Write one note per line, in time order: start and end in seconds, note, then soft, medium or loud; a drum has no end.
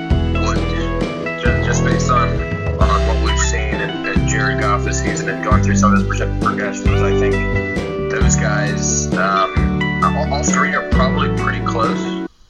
0.00 0.10 E3 medium
0.00 0.11 E4 medium
0.00 0.11 A4 medium
0.00 0.31 F#5 loud
0.10 0.97 E1 loud
0.10 0.53 E3 medium
0.10 0.54 B3 medium
0.10 0.55 E4 medium
0.10 0.56 G#4 medium
0.10 kick loud
0.10 ride medium
0.35 0.57 E5 medium
0.54 0.77 E3 medium
0.54 0.78 B3 medium
0.54 0.76 E4 medium
0.54 0.75 G#4 medium
0.54 0.79 D5 medium
0.54 snare medium
0.54 ride medium
0.76 0.99 B3 soft
0.76 1.00 E4 medium
0.76 0.99 G#4 soft
0.80 1.00 C#5 medium
0.98 1.22 E3 medium
0.98 1.23 B3 medium
0.98 1.21 E4 medium
0.98 1.19 G#4 medium
0.98 snare medium
0.98 ride medium
1.03 1.25 D5 medium
1.20 1.44 B3 soft
1.20 1.44 E4 soft
1.20 1.44 G#4 medium
1.26 1.46 E5 medium
1.44 2.32 E1 loud
1.44 1.88 E3 medium
1.44 1.89 B3 medium
1.44 1.90 E4 medium
1.44 1.91 G#4 medium
1.44 1.70 E5 medium
1.44 kick medium
1.44 ride medium
1.70 2.11 C#5 medium
1.89 2.33 E3 medium
1.89 2.34 B3 medium
1.89 2.35 E4 medium
1.89 2.36 G#4 medium
1.89 snare medium
1.89 ride medium
2.17 2.36 D5 medium
2.34 2.78 E3 medium
2.34 2.80 B3 medium
2.34 2.80 E4 medium
2.34 2.81 G#4 medium
2.34 kick medium
2.39 2.69 E5 medium
2.51 mid tom medium
2.66 floor tom medium
2.79 3.67 C2 medium
2.79 3.25 C3 medium
2.79 3.23 E3 medium
2.79 3.24 C4 medium
2.79 3.25 E4 medium
2.79 3.27 G4 medium
2.79 kick loud
2.79 crash loud
3.24 3.70 E3 medium
3.24 3.70 C4 medium
3.24 3.71 E4 medium
3.24 3.73 G4 medium
3.24 closed hi-hat medium
3.29 3.42 B5 loud
3.44 3.57 A5 medium
3.58 3.72 F#5 medium
3.71 3.93 E3 medium
3.71 3.94 C4 medium
3.71 3.92 E4 medium
3.71 3.90 G4 medium
3.71 3.87 A5 medium
3.71 snare medium
3.71 closed hi-hat medium
3.89 4.15 G4 soft
3.89 4.02 F#5 medium
3.93 4.14 C4 soft
3.93 4.15 E4 soft
4.04 4.17 E5 medium
4.14 5.02 C2 medium
4.14 4.60 C3 medium
4.14 4.58 E3 medium
4.14 4.59 C4 medium
4.14 4.60 E4 medium
4.14 4.62 G4 loud
4.14 kick loud
4.14 closed hi-hat medium
4.18 5.48 G5 loud
4.59 4.83 E3 medium
4.59 4.83 C4 medium
4.59 4.84 E4 medium
4.59 4.82 G4 medium
4.59 closed hi-hat medium
4.83 5.04 C4 soft
4.83 5.06 E4 soft
4.83 5.06 G4 medium
5.04 5.28 E3 medium
5.04 5.28 C4 medium
5.04 5.28 E4 medium
5.04 5.27 G4 medium
5.04 snare medium
5.04 closed hi-hat medium
5.28 5.52 C4 medium
5.28 5.52 E4 medium
5.28 5.51 G4 medium
5.51 6.37 G1 loud
5.51 5.96 G2 medium
5.51 5.96 D3 medium
5.51 5.96 G3 medium
5.51 5.97 B3 loud
5.51 5.99 D4 medium
5.51 5.97 G4 medium
5.51 kick loud
5.51 closed hi-hat medium
5.96 6.19 G3 medium
5.96 6.20 B3 medium
5.96 6.19 D4 medium
5.96 closed hi-hat medium
6.00 6.18 G4 medium
6.19 6.39 G3 soft
6.19 6.41 B3 soft
6.19 6.41 D4 medium
6.19 6.41 G4 medium
6.41 6.63 G3 medium
6.41 6.64 B3 medium
6.41 6.63 D4 medium
6.41 6.62 G4 medium
6.41 snare medium
6.41 closed hi-hat medium
6.63 6.84 G3 soft
6.63 6.85 B3 soft
6.63 6.85 D4 medium
6.63 6.86 G4 medium
6.85 7.50 G1 loud
6.85 7.31 G2 medium
6.85 7.31 D3 medium
6.85 7.29 G3 medium
6.85 7.30 B3 medium
6.85 7.32 D4 medium
6.85 7.32 G4 medium
6.85 7.09 D5 medium
6.85 7.09 F#5 loud
6.85 kick loud
6.85 closed hi-hat medium
7.11 7.31 D5 medium
7.11 7.32 F#5 medium
7.30 7.53 G3 medium
7.30 7.53 B3 medium
7.30 7.52 D4 medium
7.30 7.51 G4 medium
7.30 7.53 B4 medium
7.30 7.54 E5 loud
7.30 closed hi-hat medium
7.53 7.74 F#2 medium
7.53 7.74 G3 soft
7.53 7.75 B3 soft
7.53 7.76 D4 soft
7.53 7.76 G4 soft
7.53 7.75 B4 medium
7.53 7.77 E5 medium
7.75 7.96 E2 medium
7.75 8.21 G3 medium
7.75 8.21 B3 medium
7.75 8.22 D4 medium
7.75 8.22 G4 medium
7.75 9.08 D5 loud
7.75 snare medium
7.75 closed hi-hat medium
7.98 8.19 D2 medium
8.21 9.07 D2 loud
8.21 8.66 D3 medium
8.21 8.64 F#3 medium
8.21 8.66 A3 medium
8.21 8.66 D4 medium
8.21 8.68 F#4 medium
8.21 kick loud
8.21 closed hi-hat medium
8.65 8.88 F#3 medium
8.65 8.89 A3 medium
8.65 8.88 D4 medium
8.65 8.87 F#4 medium
8.65 closed hi-hat medium
8.88 9.10 A3 soft
8.88 9.11 D4 medium
8.88 9.11 F#4 medium
9.10 9.34 F#3 medium
9.10 9.34 A3 medium
9.10 9.34 D4 medium
9.10 9.32 F#4 medium
9.10 snare medium
9.10 closed hi-hat medium
9.33 9.55 A3 soft
9.33 9.56 D4 medium
9.33 9.56 F#4 soft
9.33 9.79 D6 medium
9.55 10.43 D2 loud
9.55 10.01 D3 medium
9.55 10.00 F#3 medium
9.55 10.01 A3 medium
9.55 10.01 D4 medium
9.55 10.03 F#4 loud
9.55 kick loud
9.55 closed hi-hat medium
9.81 10.02 B5 medium
10.00 10.23 F#3 medium
10.00 10.24 A3 medium
10.00 10.25 D4 medium
10.00 10.23 F#4 medium
10.00 10.24 A5 loud
10.00 closed hi-hat medium
10.24 10.46 A3 soft
10.24 10.48 D4 soft
10.24 10.47 F#4 medium
10.24 10.47 F#5 medium
10.46 10.69 F#3 medium
10.46 10.70 A3 medium
10.46 10.70 D4 medium
10.46 10.69 F#4 medium
10.46 10.70 E5 loud
10.46 snare medium
10.46 closed hi-hat medium
10.70 10.92 A3 soft
10.70 10.93 D4 medium
10.70 10.92 F#4 medium
10.70 10.93 D5 medium
10.92 11.78 A1 loud
10.92 11.37 A2 medium
10.92 11.38 E3 medium
10.92 11.37 F#3 medium
10.92 11.37 A3 medium
10.92 11.38 C#4 medium
10.92 11.40 F#4 medium
10.92 11.15 B4 loud
10.92 kick loud
10.92 closed hi-hat medium
11.17 11.38 A4 loud
11.37 11.60 F#3 medium
11.37 11.60 A3 medium
11.37 11.59 C#4 medium
11.37 11.60 F#4 loud
11.37 11.58 F#4 medium
11.37 closed hi-hat medium
11.59 11.80 F#3 soft
11.59 11.81 A3 soft
11.59 11.82 C#4 medium
11.59 11.82 E4 medium
11.59 11.82 F#4 medium
11.81 12.04 F#3 medium
11.81 12.05 A3 medium
11.81 12.04 C#4 medium
11.81 12.27 E4 loud
11.81 12.03 F#4 medium
11.81 snare medium
11.81 closed hi-hat medium
12.04 12.27 F#3 soft
12.04 12.27 A3 soft
12.04 12.27 C#4 medium
12.04 12.27 F#4 medium